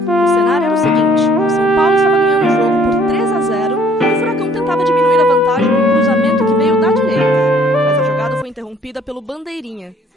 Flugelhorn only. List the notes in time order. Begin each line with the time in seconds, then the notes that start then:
0.08 F4
0.63 D#4
1.39 G4
2.44 F4
3.00 G4
3.77 A4
4.56 B4
5.61 C#5
6.41 A4
6.96 C5
7.75 D5
7.99 C5